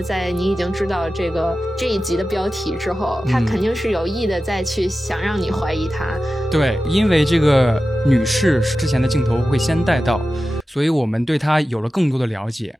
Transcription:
Already playing: synth drone D2 A2, ambient pad C5
0.13 shakuhachi G4
1.22 shakuhachi A4
2.31 shakuhachi G4
3.38 shakuhachi A4
5.04 shakuhachi A4
6.12 shakuhachi F#4
6.23 shakuhachi G4
6.68 shakuhachi A4
6.73 shakuhachi A#4
6.82 shakuhachi G#4
6.96 shakuhachi A4
7.78 shakuhachi C5
8.85 shakuhachi A4
9.40 shakuhachi G4
9.94 shakuhachi F4
10.49 shakuhachi G4

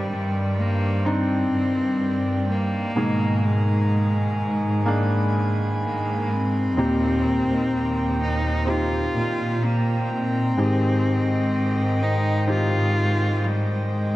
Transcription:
Already playing: felt piano G2 G3 C4 D4 D#4, harmonium D#3 C5 D5 G5, cello G3
0.09 cello section G2
0.60 cello A#3
1.05 felt piano C4 D4 D#4, cello C4
1.52 cello section G2
2.49 cello A#3
2.95 cello section G#2, felt piano G#2 B2 D#3 A#3 G#4, harmonium G#4 G#5 A#5
3.46 cello G#3
4.86 felt piano G#3 A#3 D4, harmonium B5
5.84 cello A#3
6.32 cello C4
6.77 cello section D#2, felt piano A#2 C4 D#4 G4, harmonium C5 G5 A#5
7.47 cello section D#2
7.71 cello section D#2
8.22 cello D#4
8.65 felt piano C4 D#4 G4, cello F4
9.14 cello section A#2
9.64 cello A#3
10.11 cello C4
10.57 cello section G#2, felt piano G#2 D#3 G#3 C4 G4, harmonium D#3 D#5
12.02 cello D#4
12.47 felt piano D#3 C4 G4, cello F4
13.44 cello G3
13.91 cello G#3

